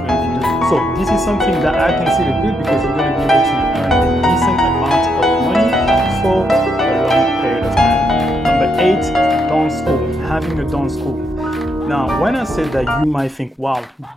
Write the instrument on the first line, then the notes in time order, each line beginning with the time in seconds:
grand piano
Already playing: A#1 F2 D3 C4 D4 F4 G#4 A#4 C5 D5 E5 F5
0.09 E1 E2 E5 G#5
0.26 B2
0.43 E3 G#5 B5
0.61 B3 A#5 C#6
0.77 E4 G#5 B5
0.93 F#4
1.07 E4 E5 G#5
1.25 F#4
1.40 E4 B4 F#5
1.58 B3
1.73 E3 C#5 E5
1.89 B2 D#5 F#5
2.06 C2 E5 G5
2.21 G2
2.35 E3
2.52 A#3
2.67 D4 C5 E5
2.84 G4
2.99 E4 D5 F#5
3.15 A#4
3.29 E4 E5 G5
3.46 D4
3.61 A#3
3.75 G2
3.91 E1 E2 B4 F#5
4.09 B2
4.23 E3 F#5 A#5
4.42 B3 G#5 B5
4.58 E4 F#5 A#5
4.74 G#4
4.91 E4 E5 G#5
5.07 G#4
5.23 E4 B4 F#5
5.40 B3
5.55 E3 C#5 E5
5.73 B2 D#5 F#5
5.88 C2 E5 G5
6.04 G2
6.21 E3
6.35 A#3
6.50 D4 C5 E5
6.66 G4
6.79 E4 D5 F#5
6.95 A#4
7.10 E4 E5 G5
7.28 D4
7.44 A#3
7.61 G2
7.77 D#1 D#2 F5 G#5
7.94 A#2
8.10 D#3 D#5 F#5
8.28 A#3
8.45 C#4 C#5 F5
8.63 F#4
8.78 D#4 D#5 F#5
8.97 A#4
9.15 D#4 C#5 F5
9.34 C#4
9.51 A#3
9.69 A#2
9.86 D#1 D#2 F#4 C5
10.05 A#2
10.23 D#3
10.44 A#3
10.63 D#4
10.82 F#4
11.01 D#4
11.20 F#4
11.37 D#4 D#5 A#5
11.44 D#6 F#6
11.56 A#3
11.74 D#3
11.92 A#2
12.09 A#1 D5 G5 A#5 D6
12.49 D3 A#3 F4 A4
12.87 F5 A#5 D6 F6